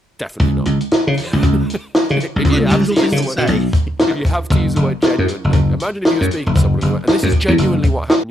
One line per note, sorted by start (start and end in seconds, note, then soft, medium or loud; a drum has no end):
0.40 0.59 C#2 loud
0.40 kick loud
0.40 closed hi-hat medium
0.65 0.77 C#2 medium
0.65 closed hi-hat medium
0.81 closed hi-hat soft
0.91 muted slap bass stroke soft
0.91 snare loud
0.91 closed hi-hat medium
1.07 1.15 C#3 medium
1.17 closed hi-hat medium
1.33 1.40 C#2 medium
1.43 1.62 C#2 medium
1.43 kick medium
1.43 closed hi-hat medium
1.70 closed hi-hat medium
1.95 snare loud
1.95 closed hi-hat medium
2.09 2.18 C#3 medium
2.09 closed hi-hat soft
2.20 closed hi-hat medium
2.36 2.43 C2 medium
2.45 2.64 C#2 loud
2.45 kick loud
2.45 closed hi-hat medium
2.70 2.82 C#2 medium
2.70 closed hi-hat medium
2.96 muted slap bass stroke soft
2.96 snare loud
2.96 closed hi-hat medium
3.12 3.20 C#3 medium
3.22 closed hi-hat medium
3.38 3.45 B2 medium
3.47 3.67 B1 medium
3.47 closed hi-hat medium
3.73 kick loud
3.73 closed hi-hat medium
3.99 snare loud
3.99 closed hi-hat medium
4.25 kick medium
4.25 closed hi-hat medium
4.50 4.70 F#1 loud
4.50 kick loud
4.50 closed hi-hat medium
4.76 4.88 F#1 medium
4.76 closed hi-hat medium
5.02 muted slap bass stroke soft
5.02 snare loud
5.02 closed hi-hat medium
5.18 5.26 F#2 loud
5.28 closed hi-hat medium
5.44 5.51 F#1 medium
5.53 5.72 F#1 medium
5.53 kick medium
5.53 closed hi-hat medium
5.80 closed hi-hat medium
6.05 snare loud
6.05 closed hi-hat medium
6.21 6.28 F#2 medium
6.31 closed hi-hat medium
6.46 6.54 F1 medium
6.56 6.75 F#1 medium
6.56 kick loud
6.56 closed hi-hat medium
6.81 6.93 F#1 medium
6.81 closed hi-hat medium
7.07 muted slap bass stroke soft
7.07 snare loud
7.07 closed hi-hat medium
7.23 7.30 F#2 loud
7.32 kick medium
7.32 closed hi-hat medium
7.48 7.56 E2 medium
7.58 7.77 F#1 medium
7.58 closed hi-hat medium
7.84 kick medium
7.84 closed hi-hat medium
8.10 snare loud
8.10 closed hi-hat medium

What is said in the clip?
definitely not. Yeah, if you have to use the word, say. if you have to use the word genuinely, imagine if you were speaking to someone and they went, and this is genuinely what happened.